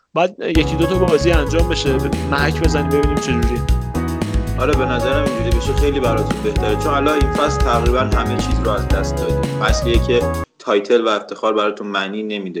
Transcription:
0.55 0.85 C#2 loud
0.55 1.44 E3 medium
0.55 1.44 B3 medium
0.55 1.45 C#4 medium
0.55 1.45 G#4 medium
0.55 kick medium
0.55 closed hi-hat medium
0.68 closed hi-hat soft
0.82 1.37 C#5 medium
0.82 closed hi-hat medium
0.94 1.04 B1 medium
0.94 closed hi-hat soft
1.08 snare loud
1.20 1.30 C#2 medium
1.20 closed hi-hat soft
1.33 1.50 B4 medium
1.33 kick medium
1.33 closed hi-hat medium
1.46 1.59 A1 medium
1.46 2.13 G#4 medium
1.46 closed hi-hat soft
1.59 1.79 G#1 medium
1.59 kick medium
1.59 closed hi-hat medium
1.86 2.06 C#2 medium
1.86 2.53 E3 medium
1.86 2.53 B3 medium
1.86 2.53 C#4 medium
1.86 1.93 G4 medium
1.86 closed hi-hat soft
1.93 2.56 G#4 medium
1.99 closed hi-hat soft
2.12 2.32 E2 medium
2.12 snare medium
2.38 2.58 D#2 medium
2.38 2.45 F#4 medium
2.38 closed hi-hat medium
2.51 4.05 G#4 loud
2.51 closed hi-hat soft
2.64 2.94 E2 medium
2.64 3.53 E3 medium
2.64 3.53 B3 medium
2.64 3.54 D#4 medium
2.64 2.71 G4 medium
2.64 kick loud
2.64 closed hi-hat medium
2.71 3.57 G#4 medium
2.78 closed hi-hat soft
2.91 closed hi-hat medium
3.03 3.13 D#2 medium
3.03 kick medium
3.03 closed hi-hat soft
3.17 snare loud
3.30 3.40 E2 medium
3.42 kick medium
3.42 snare soft
3.42 closed hi-hat medium
3.56 3.66 C#2 medium
3.56 closed hi-hat soft
3.69 3.89 B1 medium
3.69 kick medium
3.69 closed hi-hat medium
3.81 closed hi-hat soft
3.94 4.15 E2 medium
3.94 4.61 E3 medium
3.94 4.62 B3 medium
3.94 4.62 D#4 medium
3.94 4.62 F#4 medium
3.94 closed hi-hat medium
4.08 closed hi-hat soft
4.21 4.41 G#2 medium
4.21 snare loud
4.34 kick medium
4.47 4.67 G#1 medium
4.47 closed hi-hat medium
4.60 closed hi-hat soft
4.73 5.03 A1 medium
4.73 5.62 D#3 medium
4.73 5.62 B3 medium
4.73 5.63 C#4 medium
4.73 5.63 G#4 medium
4.73 kick loud
4.73 closed hi-hat medium
5.00 5.55 C#5 loud
5.00 closed hi-hat medium
5.12 5.22 G#1 medium
5.12 closed hi-hat soft
5.26 snare medium
5.39 5.49 A1 medium
5.51 5.66 B4 medium
5.51 kick medium
5.51 snare soft
5.51 closed hi-hat medium
5.65 5.78 F#1 medium
5.65 6.27 G#4 medium
5.65 snare soft
5.65 closed hi-hat soft
5.77 5.97 E1 medium
5.77 kick medium
5.77 closed hi-hat medium
6.03 6.30 A1 medium
6.03 6.56 D#3 medium
6.03 6.55 B3 medium
6.03 6.56 C#4 medium
6.03 6.55 G#4 medium
6.03 closed hi-hat medium
6.17 closed hi-hat soft
6.30 6.50 B1 medium
6.30 snare loud
6.43 closed hi-hat soft
6.55 7.06 G#1 medium
6.55 7.45 F#3 medium
6.55 7.45 B3 medium
6.55 7.45 D#4 medium
6.55 6.72 F#4 medium
6.55 7.45 G#4 medium
6.55 kick medium
6.55 closed hi-hat medium
6.69 8.26 G#4 loud
6.69 closed hi-hat soft
6.82 closed hi-hat medium
7.08 closed hi-hat medium
7.21 7.31 D#2 medium
7.21 kick medium
7.21 closed hi-hat soft
7.35 snare loud
7.47 7.57 C#2 medium
7.60 kick medium
7.60 closed hi-hat medium
7.73 7.83 D#2 medium
7.73 snare soft
7.73 closed hi-hat soft
7.86 kick medium
7.86 closed hi-hat medium
7.99 8.09 G#2 medium
8.12 8.36 F#3 medium
8.12 8.38 B3 medium
8.12 8.37 D#4 medium
8.12 8.37 G#4 medium
8.12 8.37 D#5 medium
8.12 kick medium
8.12 closed hi-hat soft
8.25 8.35 G#2 medium
8.25 closed hi-hat soft
8.38 8.48 G#1 medium
8.38 8.83 F#3 medium
8.38 8.83 C4 medium
8.38 8.83 D#4 medium
8.38 8.83 G#4 medium
8.38 8.87 F#5 medium
8.38 snare loud
8.51 8.64 A#1 medium
8.51 kick medium
8.64 8.74 B1 medium
8.64 closed hi-hat medium
8.77 8.87 C2 medium
8.77 closed hi-hat soft
8.90 9.20 C#2 medium
8.90 9.79 E3 medium
8.90 9.79 B3 medium
8.90 9.79 C#4 medium
8.90 9.80 G#4 medium
8.90 kick medium
8.90 closed hi-hat medium
9.04 closed hi-hat soft
9.17 9.72 B4 medium
9.17 closed hi-hat medium
9.29 9.40 C#2 medium
9.29 closed hi-hat soft
9.43 9.63 C#3 medium
9.43 snare loud
9.68 9.84 D#5 medium
9.68 kick medium
9.68 snare soft
9.68 closed hi-hat medium
9.82 9.92 C#2 medium
9.82 10.21 C#5 medium
9.82 closed hi-hat soft
9.94 10.14 B1 medium
9.94 kick medium
9.94 closed hi-hat medium
10.19 10.41 E2 medium
10.19 10.44 E3 medium
10.19 10.44 B3 medium
10.19 10.44 C#4 medium
10.19 10.44 G#4 medium
10.19 10.44 C#5 medium
10.19 closed hi-hat medium
10.34 closed hi-hat medium

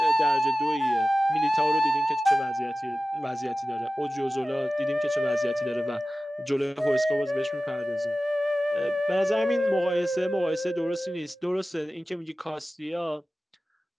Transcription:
0.00 0.77 A5 medium
0.79 0.97 G#5 medium
0.97 1.35 G5 medium
1.34 1.48 G#5 medium
1.48 2.25 A5 medium
2.25 4.45 G5 medium
4.44 4.51 D#5 soft
4.49 6.44 D5 medium
6.78 7.22 D#5 medium
7.26 9.23 D5 medium
9.23 9.71 C#5 medium
9.71 11.10 C5 medium

